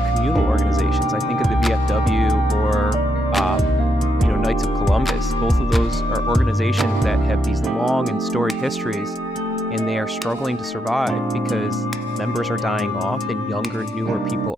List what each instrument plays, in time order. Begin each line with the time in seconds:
Already playing: 808-style bass A#1, clean electric guitar A#2 G#3 C4 D4, tine electric piano G#3 C4 D4 F4, flute section C5 G#5 D6, soft synth lead F5
0.16 clean electric guitar G#3, closed hi-hat
0.34 808-style bass C2, clean electric guitar C3, tine electric piano A#3 D4 D#4 G4, flute section A#4 C5, kick
0.58 clean electric guitar D#3, closed hi-hat
0.78 clean electric guitar C3, soft synth lead G5, closed hi-hat
1.01 clean electric guitar A#3, closed hi-hat
1.20 clean electric guitar D#3, soft synth lead G5, closed hi-hat
1.44 808-style bass C2, clean electric guitar A#3, kick, closed hi-hat
1.64 clean electric guitar D4, clap, closed hi-hat
1.87 clean electric guitar D#3, closed hi-hat
2.07 808-style bass C2, clean electric guitar A#3, kick, closed hi-hat
2.30 clean electric guitar D#3, closed hi-hat
2.50 clean electric guitar C3, soft synth lead A#5, closed hi-hat
2.72 clean electric guitar A#3, closed hi-hat
2.92 clean electric guitar D#3, soft synth lead D5, closed hi-hat
3.16 clean electric guitar A#3
3.35 tine electric piano A#3 C4 D#4 G4, soft synth lead D#5, clap, closed hi-hat
3.59 808-style bass C2, clean electric guitar D#3, kick, closed hi-hat
3.78 clean electric guitar A#3, soft synth lead F5
4.01 clean electric guitar D#3, closed hi-hat
4.20 808-style bass D#1, clean electric guitar D#3, tine electric piano A#3 D4 F4, flute section G4 D6, soft synth lead G5, kick, closed hi-hat
4.24 tine electric piano G4
4.44 clean electric guitar D4, closed hi-hat
4.63 clean electric guitar A#3, closed hi-hat
4.87 808-style bass D#1, clean electric guitar D4, kick, closed hi-hat
5.07 clean electric guitar G4, clap, closed hi-hat
5.30 clean electric guitar A#3, closed hi-hat
5.49 808-style bass D#1, clean electric guitar D4, kick, closed hi-hat
5.73 clean electric guitar A#3, kick, clap, closed hi-hat
5.92 clean electric guitar D#3, closed hi-hat
6.15 clean electric guitar D4, closed hi-hat
6.35 808-style bass G2, clean electric guitar A#3, kick, closed hi-hat
6.58 clean electric guitar D4
6.78 clean electric guitar C3, tine electric piano A#3 D4 E4 G4, flute section A#4 E5, clap, closed hi-hat
7.01 808-style bass C2, clean electric guitar E3, kick, closed hi-hat
7.21 clean electric guitar A#3
7.44 clean electric guitar E3, closed hi-hat
7.63 clean electric guitar F3, tine electric piano A3 C4 D#4 G4, flute section A4 G5 D#6, closed hi-hat
7.88 closed hi-hat
8.06 clean electric guitar A3, closed hi-hat
8.30 closed hi-hat
8.50 clean electric guitar G4, finger snap, closed hi-hat
8.74 closed hi-hat
8.92 clean electric guitar D#4, closed hi-hat
9.15 closed hi-hat
9.35 clean electric guitar A3, closed hi-hat
9.58 closed hi-hat
9.78 clean electric guitar D#4, closed hi-hat
10.21 clean electric guitar F4, finger snap, closed hi-hat
10.44 clean electric guitar G4, closed hi-hat
10.64 clean electric guitar D#4
10.87 closed hi-hat
11.05 clean electric guitar A#2, tine electric piano G#3 C4 D4, flute section C5 G#5 D6, closed hi-hat
11.09 tine electric piano F4
11.30 closed hi-hat
11.49 clean electric guitar G#3, closed hi-hat
11.73 closed hi-hat
11.93 clean electric guitar D4, finger snap, closed hi-hat
12.16 closed hi-hat
12.35 clean electric guitar A#3, closed hi-hat
12.58 clean electric guitar C4, closed hi-hat
12.78 clean electric guitar G#3, closed hi-hat
13.01 closed hi-hat
13.20 clean electric guitar C4, closed hi-hat
13.64 clean electric guitar D4, finger snap, closed hi-hat
13.87 closed hi-hat
14.06 clean electric guitar C3, tine electric piano G3 A#3 D4, flute section A#4 D5 D6
14.10 tine electric piano D#4
14.30 closed hi-hat